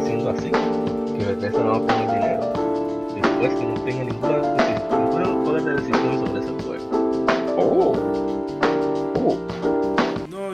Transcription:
Already playing: sub bass G1, upright piano A#3 D4 G4 A4
0.05 closed hi-hat, shaker
0.19 closed hi-hat
0.38 sub bass A1, kick, closed hi-hat, shaker
0.52 upright piano A#3 D4 G4 A4, snare, clap, shaker
0.72 closed hi-hat, shaker
0.86 kick, closed hi-hat, shaker
1.06 sub bass G1, closed hi-hat, shaker
1.20 kick, closed hi-hat, shaker
1.39 closed hi-hat, shaker
1.53 upright piano A#3 D4 G4 A4, closed hi-hat, shaker
1.73 sub bass G1, closed hi-hat, shaker
1.87 upright piano G5, snare, clap, shaker
2.08 upright piano F5, closed hi-hat, shaker
2.21 sub bass E1, upright piano E5, closed hi-hat
2.41 upright piano D5, closed hi-hat, shaker
2.54 sub bass D1, upright piano D4 E4 F4 A4, kick, closed hi-hat, shaker
2.74 closed hi-hat, shaker
2.88 closed hi-hat
3.09 sub bass E1, closed hi-hat, shaker
3.22 upright piano D4 E4 F4 G4, snare, clap, shaker
3.42 closed hi-hat, shaker
3.55 closed hi-hat, shaker
3.76 sub bass F1, kick, closed hi-hat, shaker
3.90 closed hi-hat, shaker
4.09 kick, closed hi-hat, shaker
4.22 upright piano D4 E4 F4 A4 D5, closed hi-hat, shaker
4.43 sub bass G1, upright piano F5, closed hi-hat, shaker
4.58 upright piano E5, snare, clap, shaker
4.77 kick, closed hi-hat, shaker
4.90 sub bass F1, upright piano C4 E4 G4 A4 F5, closed hi-hat
5.11 closed hi-hat, shaker
5.24 upright piano C4 E4 G4 A4, kick, closed hi-hat, shaker
5.44 closed hi-hat, shaker
5.58 closed hi-hat
5.78 sub bass F1, kick, closed hi-hat, shaker
5.91 upright piano C4 E4 G4 A4, snare, clap, shaker
6.12 closed hi-hat, shaker
6.25 kick, closed hi-hat, shaker
6.46 sub bass G1, closed hi-hat, shaker
6.59 kick, closed hi-hat, shaker
6.78 closed hi-hat, shaker
6.91 upright piano C4 E4 G4 A4, closed hi-hat, shaker
7.12 sub bass F1, closed hi-hat, shaker
7.27 upright piano E5, snare, clap, shaker
7.47 upright piano D5, closed hi-hat, shaker
7.60 sub bass A#1, upright piano C5, closed hi-hat
7.80 upright piano A4, closed hi-hat, shaker
7.93 sub bass C2, upright piano D4 D#4 G4 A#4, kick, closed hi-hat, shaker
8.01 upright piano E4
8.14 closed hi-hat, shaker
8.28 closed hi-hat
8.48 sub bass G1, closed hi-hat, shaker
8.61 upright piano D4 E4 G4 A#4, snare, clap, shaker
8.81 closed hi-hat, shaker
8.95 closed hi-hat, shaker
9.15 sub bass A#1, kick, closed hi-hat, shaker
9.29 closed hi-hat, shaker
9.48 kick, snare, closed hi-hat, shaker
9.62 upright piano D4 E4 G4 A#4, closed hi-hat, shaker
9.82 sub bass C2, closed hi-hat, shaker
9.97 snare, clap, shaker
10.16 kick, closed hi-hat, shaker

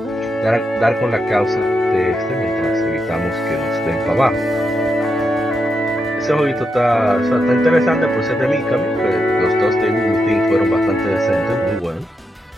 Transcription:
0.05 bassoon A2, french horn C#4, oboe A4, flute C#5
1.14 french horn F#4, flute F#5
2.13 french horn E4, oboe C#5, clarinet C#5, flute E5
2.62 oboe B4
3.09 french horn C#4, oboe A4, flute C#5, clarinet E5
3.58 oboe A4
4.05 bassoon A2, french horn D4, oboe B4, clarinet D5, flute D5
4.53 clarinet E5
5.01 oboe C#5, clarinet F#5
5.50 oboe B4, clarinet E5
5.98 clarinet D5, oboe D5
6.45 clarinet F#5
6.93 bassoon G#2, french horn B3, flute B4, oboe C#5, clarinet E5
7.42 oboe B4, clarinet D5
7.92 bassoon A2, french horn C#4, oboe A4, clarinet C#5, flute C#5
8.44 clarinet B4, oboe C#5
8.97 french horn F#4, clarinet A4, oboe B4, flute F#5
9.46 oboe A4
9.93 french horn E4, flute E5
10.90 french horn C#4, flute C#5, clarinet C#5
11.38 clarinet B4

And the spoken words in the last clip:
dar, con la causa de este mientras evitamos que nos den para abajo. Ese jueguito está, está interesante por ser de Mikami, que los dos Table Within fueron bastante decentes, muy buenos.